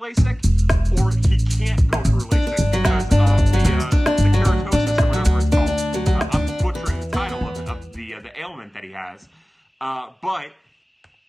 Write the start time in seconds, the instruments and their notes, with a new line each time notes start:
0.17 upright bass A1, kick, shaker
0.43 upright bass E1, shaker
0.58 shaker
0.69 kick, snare, shaker
0.85 shaker
0.97 upright bass A1, shaker
1.11 shaker
1.23 kick, shaker
1.39 shaker
1.51 shaker
1.66 shaker
1.78 kick, shaker
1.93 snare, shaker
2.05 upright bass A1, shaker
2.20 shaker
2.31 steel-string acoustic guitar D4, kick, shaker
2.47 steel-string acoustic guitar D4
2.57 upright bass G1, shaker
2.73 steel-string acoustic guitar F#3, shaker
2.85 steel-string acoustic guitar F#3, kick, snare, shaker
3.00 shaker
3.11 upright bass G1, steel-string acoustic guitar D4, shaker
3.27 steel-string acoustic guitar D4, shaker
3.38 kick, shaker
3.46 shaker
3.53 steel-string acoustic guitar F#3, shaker
3.59 shaker
3.65 upright bass D2, steel-string acoustic guitar F#3, shaker
3.80 shaker
3.91 steel-string acoustic guitar D4, kick, shaker
4.06 steel-string acoustic guitar D4, snare, shaker
4.18 upright bass G1, shaker
4.33 steel-string acoustic guitar F#3, shaker
4.45 upright bass D2, steel-string acoustic guitar F#3, kick, shaker
4.72 upright bass A1, steel-string acoustic guitar D4, shaker
4.87 steel-string acoustic guitar D4, shaker
4.98 kick, snare, shaker
5.13 steel-string acoustic guitar F#3, shaker
5.25 upright bass D2, steel-string acoustic guitar F#3, shaker
5.40 shaker
5.52 steel-string acoustic guitar D4, kick, shaker
5.67 steel-string acoustic guitar D4, shaker
5.78 shaker
5.93 steel-string acoustic guitar F#3, shaker
6.06 steel-string acoustic guitar F#3, kick, shaker
6.21 snare, shaker
6.32 upright bass D2, steel-string acoustic guitar D4, shaker
6.47 steel-string acoustic guitar D4, shaker
6.59 kick, shaker
6.75 steel-string acoustic guitar E3
6.86 upright bass E2, steel-string acoustic guitar E3, shaker
7.01 shaker
7.13 steel-string acoustic guitar B3, kick, snare, shaker
7.28 steel-string acoustic guitar B3, shaker
7.41 upright bass E2
7.55 steel-string acoustic guitar E3, shaker
7.66 steel-string acoustic guitar E3, kick, shaker
7.82 shaker
7.93 upright bass E2, steel-string acoustic guitar E3, shaker
8.09 steel-string acoustic guitar E3, shaker
8.20 kick, shaker
8.34 steel-string acoustic guitar E3, snare, shaker
8.46 upright bass G2, steel-string acoustic guitar G3, shaker
8.62 steel-string acoustic guitar F#3, shaker
8.65 shaker
8.74 shaker
8.81 shaker